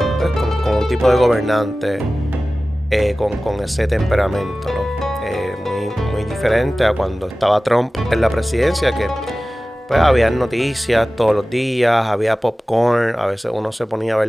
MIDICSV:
0, 0, Header, 1, 5, 480
1, 0, Start_track
1, 0, Tempo, 662252
1, 11, Time_signature, 3, 2, 24, 8
1, 8430, End_track
2, 0, Start_track
2, 0, Title_t, "Lute"
2, 0, Program_c, 0, 24
2, 3, Note_on_c, 0, 72, 91
2, 131, Note_off_c, 0, 72, 0
2, 143, Note_on_c, 0, 70, 77
2, 260, Note_off_c, 0, 70, 0
2, 262, Note_on_c, 0, 69, 85
2, 303, Note_off_c, 0, 69, 0
2, 312, Note_on_c, 0, 69, 64
2, 361, Note_off_c, 0, 69, 0
2, 369, Note_on_c, 0, 69, 77
2, 419, Note_off_c, 0, 69, 0
2, 427, Note_on_c, 0, 69, 66
2, 466, Note_off_c, 0, 69, 0
2, 475, Note_on_c, 0, 69, 77
2, 515, Note_off_c, 0, 69, 0
2, 523, Note_on_c, 0, 69, 68
2, 578, Note_off_c, 0, 69, 0
2, 587, Note_on_c, 0, 69, 80
2, 636, Note_off_c, 0, 69, 0
2, 644, Note_on_c, 0, 69, 61
2, 695, Note_off_c, 0, 69, 0
2, 753, Note_on_c, 0, 67, 77
2, 846, Note_on_c, 0, 62, 73
2, 851, Note_off_c, 0, 67, 0
2, 1609, Note_off_c, 0, 62, 0
2, 2900, Note_on_c, 0, 54, 71
2, 3142, Note_off_c, 0, 54, 0
2, 3151, Note_on_c, 0, 57, 72
2, 3385, Note_off_c, 0, 57, 0
2, 3387, Note_on_c, 0, 59, 83
2, 3626, Note_off_c, 0, 59, 0
2, 3633, Note_on_c, 0, 61, 79
2, 3864, Note_off_c, 0, 61, 0
2, 3867, Note_on_c, 0, 59, 85
2, 4089, Note_off_c, 0, 59, 0
2, 4098, Note_on_c, 0, 59, 76
2, 4269, Note_off_c, 0, 59, 0
2, 4278, Note_on_c, 0, 59, 63
2, 4329, Note_off_c, 0, 59, 0
2, 4333, Note_on_c, 0, 57, 79
2, 4567, Note_on_c, 0, 55, 71
2, 4579, Note_off_c, 0, 57, 0
2, 4692, Note_off_c, 0, 55, 0
2, 4701, Note_on_c, 0, 54, 65
2, 5387, Note_off_c, 0, 54, 0
2, 5781, Note_on_c, 0, 57, 84
2, 5828, Note_off_c, 0, 57, 0
2, 5835, Note_on_c, 0, 59, 66
2, 5876, Note_on_c, 0, 57, 85
2, 5879, Note_off_c, 0, 59, 0
2, 6251, Note_on_c, 0, 61, 95
2, 6264, Note_off_c, 0, 57, 0
2, 6296, Note_off_c, 0, 61, 0
2, 6304, Note_on_c, 0, 61, 66
2, 6352, Note_off_c, 0, 61, 0
2, 6361, Note_on_c, 0, 61, 76
2, 6398, Note_off_c, 0, 61, 0
2, 6407, Note_on_c, 0, 61, 63
2, 6455, Note_off_c, 0, 61, 0
2, 6463, Note_on_c, 0, 61, 70
2, 6522, Note_off_c, 0, 61, 0
2, 6531, Note_on_c, 0, 61, 63
2, 6579, Note_off_c, 0, 61, 0
2, 6587, Note_on_c, 0, 61, 69
2, 6631, Note_off_c, 0, 61, 0
2, 6640, Note_on_c, 0, 61, 61
2, 6681, Note_off_c, 0, 61, 0
2, 6683, Note_on_c, 0, 57, 60
2, 6717, Note_off_c, 0, 57, 0
2, 6720, Note_on_c, 0, 59, 83
2, 7186, Note_off_c, 0, 59, 0
2, 7189, Note_on_c, 0, 57, 76
2, 7246, Note_off_c, 0, 57, 0
2, 7256, Note_on_c, 0, 55, 66
2, 7283, Note_off_c, 0, 55, 0
2, 7286, Note_on_c, 0, 57, 80
2, 7650, Note_off_c, 0, 57, 0
2, 7679, Note_on_c, 0, 57, 66
2, 8375, Note_off_c, 0, 57, 0
2, 8430, End_track
3, 0, Start_track
3, 0, Title_t, "Upright bass"
3, 0, Program_c, 1, 32
3, 11, Note_on_c, 1, 38, 88
3, 833, Note_off_c, 1, 38, 0
3, 1445, Note_on_c, 1, 38, 92
3, 2269, Note_off_c, 1, 38, 0
3, 2416, Note_on_c, 1, 36, 81
3, 2629, Note_off_c, 1, 36, 0
3, 2656, Note_on_c, 1, 38, 79
3, 2869, Note_off_c, 1, 38, 0
3, 2893, Note_on_c, 1, 38, 85
3, 3714, Note_off_c, 1, 38, 0
3, 4325, Note_on_c, 1, 38, 80
3, 5150, Note_off_c, 1, 38, 0
3, 5772, Note_on_c, 1, 38, 88
3, 6594, Note_off_c, 1, 38, 0
3, 7210, Note_on_c, 1, 38, 80
3, 8032, Note_off_c, 1, 38, 0
3, 8430, End_track
4, 0, Start_track
4, 0, Title_t, "Frame drum"
4, 4, Note_on_c, 9, 64, 83
4, 76, Note_off_c, 9, 64, 0
4, 245, Note_on_c, 9, 64, 63
4, 318, Note_off_c, 9, 64, 0
4, 725, Note_on_c, 9, 64, 68
4, 797, Note_off_c, 9, 64, 0
4, 962, Note_on_c, 9, 64, 72
4, 1034, Note_off_c, 9, 64, 0
4, 1450, Note_on_c, 9, 64, 87
4, 1523, Note_off_c, 9, 64, 0
4, 1687, Note_on_c, 9, 64, 71
4, 1759, Note_off_c, 9, 64, 0
4, 2168, Note_on_c, 9, 64, 68
4, 2241, Note_off_c, 9, 64, 0
4, 2409, Note_on_c, 9, 64, 65
4, 2481, Note_off_c, 9, 64, 0
4, 2891, Note_on_c, 9, 64, 77
4, 2964, Note_off_c, 9, 64, 0
4, 3133, Note_on_c, 9, 64, 59
4, 3206, Note_off_c, 9, 64, 0
4, 3609, Note_on_c, 9, 64, 59
4, 3681, Note_off_c, 9, 64, 0
4, 3853, Note_on_c, 9, 64, 57
4, 3926, Note_off_c, 9, 64, 0
4, 4328, Note_on_c, 9, 64, 68
4, 4400, Note_off_c, 9, 64, 0
4, 4570, Note_on_c, 9, 64, 56
4, 4643, Note_off_c, 9, 64, 0
4, 5049, Note_on_c, 9, 64, 55
4, 5121, Note_off_c, 9, 64, 0
4, 5295, Note_on_c, 9, 64, 58
4, 5368, Note_off_c, 9, 64, 0
4, 5773, Note_on_c, 9, 64, 75
4, 5845, Note_off_c, 9, 64, 0
4, 6017, Note_on_c, 9, 64, 63
4, 6090, Note_off_c, 9, 64, 0
4, 6492, Note_on_c, 9, 64, 61
4, 6564, Note_off_c, 9, 64, 0
4, 6732, Note_on_c, 9, 64, 60
4, 6805, Note_off_c, 9, 64, 0
4, 7216, Note_on_c, 9, 64, 77
4, 7289, Note_off_c, 9, 64, 0
4, 7451, Note_on_c, 9, 64, 64
4, 7524, Note_off_c, 9, 64, 0
4, 7937, Note_on_c, 9, 64, 64
4, 8010, Note_off_c, 9, 64, 0
4, 8175, Note_on_c, 9, 64, 62
4, 8247, Note_off_c, 9, 64, 0
4, 8430, End_track
5, 0, Start_track
5, 0, Title_t, "Tombak"
5, 4, Note_on_c, 9, 64, 83
5, 77, Note_off_c, 9, 64, 0
5, 246, Note_on_c, 9, 63, 71
5, 318, Note_off_c, 9, 63, 0
5, 608, Note_on_c, 9, 62, 27
5, 681, Note_off_c, 9, 62, 0
5, 729, Note_on_c, 9, 63, 69
5, 801, Note_off_c, 9, 63, 0
5, 970, Note_on_c, 9, 63, 65
5, 1043, Note_off_c, 9, 63, 0
5, 1207, Note_on_c, 9, 62, 26
5, 1280, Note_off_c, 9, 62, 0
5, 1329, Note_on_c, 9, 62, 25
5, 1401, Note_off_c, 9, 62, 0
5, 1449, Note_on_c, 9, 64, 90
5, 1521, Note_off_c, 9, 64, 0
5, 1687, Note_on_c, 9, 63, 73
5, 1759, Note_off_c, 9, 63, 0
5, 1929, Note_on_c, 9, 62, 24
5, 2001, Note_off_c, 9, 62, 0
5, 2164, Note_on_c, 9, 63, 69
5, 2237, Note_off_c, 9, 63, 0
5, 2402, Note_on_c, 9, 63, 74
5, 2475, Note_off_c, 9, 63, 0
5, 2644, Note_on_c, 9, 62, 26
5, 2716, Note_off_c, 9, 62, 0
5, 2763, Note_on_c, 9, 62, 27
5, 2836, Note_off_c, 9, 62, 0
5, 2880, Note_on_c, 9, 64, 88
5, 2953, Note_off_c, 9, 64, 0
5, 3124, Note_on_c, 9, 63, 70
5, 3197, Note_off_c, 9, 63, 0
5, 3362, Note_on_c, 9, 62, 23
5, 3435, Note_off_c, 9, 62, 0
5, 3605, Note_on_c, 9, 63, 58
5, 3677, Note_off_c, 9, 63, 0
5, 3842, Note_on_c, 9, 63, 56
5, 3915, Note_off_c, 9, 63, 0
5, 4322, Note_on_c, 9, 64, 92
5, 4394, Note_off_c, 9, 64, 0
5, 4570, Note_on_c, 9, 63, 54
5, 4642, Note_off_c, 9, 63, 0
5, 4808, Note_on_c, 9, 62, 22
5, 4881, Note_off_c, 9, 62, 0
5, 5048, Note_on_c, 9, 63, 58
5, 5120, Note_off_c, 9, 63, 0
5, 5285, Note_on_c, 9, 63, 59
5, 5358, Note_off_c, 9, 63, 0
5, 5763, Note_on_c, 9, 64, 80
5, 5835, Note_off_c, 9, 64, 0
5, 6008, Note_on_c, 9, 63, 68
5, 6080, Note_off_c, 9, 63, 0
5, 6488, Note_on_c, 9, 63, 65
5, 6560, Note_off_c, 9, 63, 0
5, 6730, Note_on_c, 9, 63, 67
5, 6803, Note_off_c, 9, 63, 0
5, 7205, Note_on_c, 9, 64, 90
5, 7278, Note_off_c, 9, 64, 0
5, 7449, Note_on_c, 9, 63, 66
5, 7521, Note_off_c, 9, 63, 0
5, 7690, Note_on_c, 9, 62, 23
5, 7762, Note_off_c, 9, 62, 0
5, 7809, Note_on_c, 9, 62, 25
5, 7881, Note_off_c, 9, 62, 0
5, 7927, Note_on_c, 9, 63, 63
5, 7999, Note_off_c, 9, 63, 0
5, 8166, Note_on_c, 9, 63, 52
5, 8228, Note_on_c, 9, 62, 55
5, 8239, Note_off_c, 9, 63, 0
5, 8285, Note_on_c, 9, 63, 61
5, 8300, Note_off_c, 9, 62, 0
5, 8341, Note_on_c, 9, 62, 64
5, 8358, Note_off_c, 9, 63, 0
5, 8404, Note_on_c, 9, 63, 65
5, 8413, Note_off_c, 9, 62, 0
5, 8430, Note_off_c, 9, 63, 0
5, 8430, End_track
0, 0, End_of_file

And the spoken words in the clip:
pues, con, con, un tipo de gobernante con, ese temperamento, ¿no? muy, muy diferente a cuando estaba Trump en la presidencia, que pues había noticias todos los días, había popcorn, a veces uno se ponía a ver